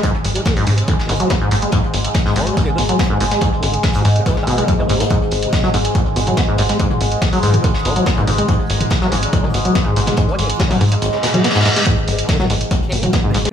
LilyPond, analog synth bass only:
\new Staff \with { instrumentName = "Analog synth bass" } { \clef bass \time 4/4 \key fis \dorian \tempo 4 = 142 r8 gis,,8 r8 gis,8 r8 gis,,8 r8 gis,,8 | r8 gis,,8 r8 gis,,8 r8 gis,,8 r8 gis,,8 | r8 gis,,8 r8 gis,8 r8 gis,,8 r8 gis,,8 | r8 gis,,8 r8 gis,,8 r8 gis,,8 r8 gis,,8 |
r8 gis,,8 r8 gis,8 r8 gis,,8 r8 gis,,8 | r8 gis,,8 r8 gis,,8 r8 gis,,8 r8 gis,,8 | r8 gis,,8 r8 gis,8 r2 | r8 gis,,8 r8 gis,,8 r8 gis,,8 r8 gis,,8 | }